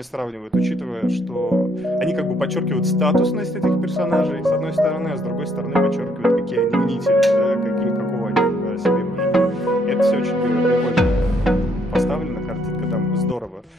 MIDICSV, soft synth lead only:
0, 0, Header, 1, 2, 480
1, 0, Start_track
1, 0, Key_signature, 5, "major"
1, 0, Tempo, 652174
1, 397, Time_signature, 4, 2, 24, 8
1, 9800, End_track
2, 0, Start_track
2, 0, Title_t, "Soft synth lead"
2, 0, Program_c, 0, 80
2, 395, Note_on_c, 0, 75, 104
2, 471, Note_off_c, 0, 75, 0
2, 754, Note_on_c, 0, 73, 73
2, 831, Note_off_c, 0, 73, 0
2, 995, Note_on_c, 0, 71, 81
2, 1071, Note_off_c, 0, 71, 0
2, 1114, Note_on_c, 0, 73, 80
2, 1191, Note_off_c, 0, 73, 0
2, 1355, Note_on_c, 0, 75, 102
2, 1694, Note_off_c, 0, 75, 0
2, 2316, Note_on_c, 0, 71, 106
2, 2392, Note_off_c, 0, 71, 0
2, 2675, Note_on_c, 0, 73, 72
2, 2751, Note_off_c, 0, 73, 0
2, 2915, Note_on_c, 0, 75, 73
2, 2991, Note_off_c, 0, 75, 0
2, 3035, Note_on_c, 0, 75, 86
2, 3112, Note_off_c, 0, 75, 0
2, 3276, Note_on_c, 0, 73, 88
2, 3352, Note_off_c, 0, 73, 0
2, 3516, Note_on_c, 0, 75, 78
2, 3592, Note_off_c, 0, 75, 0
2, 4236, Note_on_c, 0, 73, 95
2, 4312, Note_off_c, 0, 73, 0
2, 4595, Note_on_c, 0, 71, 75
2, 4672, Note_off_c, 0, 71, 0
2, 4835, Note_on_c, 0, 70, 76
2, 4911, Note_off_c, 0, 70, 0
2, 4955, Note_on_c, 0, 71, 80
2, 5032, Note_off_c, 0, 71, 0
2, 5196, Note_on_c, 0, 73, 100
2, 5535, Note_off_c, 0, 73, 0
2, 6156, Note_on_c, 0, 70, 106
2, 6232, Note_off_c, 0, 70, 0
2, 6516, Note_on_c, 0, 71, 83
2, 6592, Note_off_c, 0, 71, 0
2, 6756, Note_on_c, 0, 73, 82
2, 6833, Note_off_c, 0, 73, 0
2, 6875, Note_on_c, 0, 73, 80
2, 6952, Note_off_c, 0, 73, 0
2, 7115, Note_on_c, 0, 71, 88
2, 7192, Note_off_c, 0, 71, 0
2, 7356, Note_on_c, 0, 73, 83
2, 7432, Note_off_c, 0, 73, 0
2, 7835, Note_on_c, 0, 71, 74
2, 7912, Note_off_c, 0, 71, 0
2, 9800, End_track
0, 0, End_of_file